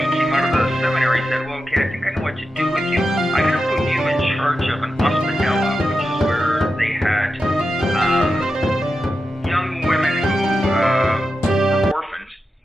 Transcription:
Already playing: C3 D#3 D#4 D#5
0.12 D#4
0.33 F3 F5
0.53 C3 C4 C5, frame drum
0.95 frame drum
1.15 frame drum
1.76 C3, frame drum
2.17 frame drum
2.56 D#3 D#4 D#5
2.76 F3 F4 F5
2.97 G3 G4 G5, frame drum
3.17 F3 F5
3.37 D#3 D#4 D#5, frame drum
3.44 D#4
3.49 D#4
3.56 C3 C4 C5
3.78 C3, frame drum
3.97 D3 D4 D5
4.19 frame drum
4.59 frame drum
4.98 D#3 D#4, frame drum
5.02 D#5
5.20 F4 F5
5.39 G3 G4 G5, frame drum
5.62 F5
5.80 D#3 D#4 D#5, frame drum
5.99 D3 D4 D5
6.19 D4, frame drum
6.39 D#3 D#4 D#5
6.61 C3, frame drum
7.02 frame drum
7.40 D#3 D#4 D#5, frame drum
7.59 F3 F4 F5
7.79 G3 G4 G5, frame drum
8.01 F3 F4 F5
8.20 D#3 D#4 D#5, frame drum
8.40 C3 C4 C5
8.49 D5
8.55 C3 C4 C5
8.63 frame drum
8.82 D3 D5
9.04 frame drum
9.44 frame drum
9.82 D#3 D#4 D#5, frame drum
10.03 F3 F4 F5
10.23 G3 G4 G5, frame drum
10.44 D#4, frame drum
10.63 D4 D5, frame drum
10.82 C3 C4 C5
11.04 frame drum
11.24 frame drum
11.43 G2 C3 G3 G4, riq, frame drum
11.83 F2, frame drum

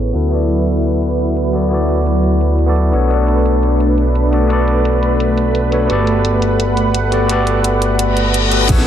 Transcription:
Already playing: A1 B3 C#4 E4 G#4 A4 B4 C#5
0.13 D2 F#3 B3 E4 F#4 A4 B4, closed hi-hat
0.29 B3 E4 F#4, closed hi-hat
0.33 A4 D5
0.49 closed hi-hat
0.67 closed hi-hat
0.84 closed hi-hat
1.02 closed hi-hat
1.19 closed hi-hat
1.36 closed hi-hat
1.53 B3 E4 F#4 A4 D5, closed hi-hat
1.69 B3 E4 F#4, closed hi-hat
1.73 A4 D5
1.89 closed hi-hat
2.06 closed hi-hat
2.24 closed hi-hat
2.41 closed hi-hat
2.59 closed hi-hat
2.66 B3 E4 F#4 A4 D5
2.76 closed hi-hat
2.92 B1 A3 B3 D4 F#4 A4 B4 C#5, closed hi-hat
3.08 B3 D4 F#4, closed hi-hat
3.12 A4 D5
3.28 closed hi-hat
3.46 closed hi-hat
3.63 closed hi-hat
3.80 closed hi-hat
3.98 closed hi-hat
4.15 closed hi-hat
4.31 B3 D4 F#4 A4 D5, closed hi-hat
4.47 B3 D4 F#4, closed hi-hat
4.52 A4 D5
4.68 closed hi-hat
4.85 closed hi-hat
5.03 closed hi-hat
5.20 closed hi-hat
5.38 closed hi-hat
5.55 closed hi-hat
5.71 B3 D4 F#4 A4 C#5, closed hi-hat
5.87 G1 B3 F#4 G4 F#5, closed hi-hat
5.91 A4 D5
6.07 closed hi-hat
6.25 closed hi-hat
6.42 closed hi-hat
6.60 closed hi-hat
6.77 closed hi-hat
6.94 closed hi-hat
7.11 B3 F#4 G4 A4 D5, closed hi-hat
7.26 B3 F#4 G4, closed hi-hat
7.31 A4 D5
7.47 closed hi-hat
7.64 closed hi-hat
7.82 closed hi-hat
7.99 closed hi-hat, reverse cymbal
8.17 closed hi-hat
8.34 closed hi-hat
8.50 B3 F#4 G4 A4 B4, closed hi-hat
8.66 A1 B3 C#4 E4 G#4 B4, kick, closed hi-hat, crash, impact
8.71 A4 C#5
8.79 snare

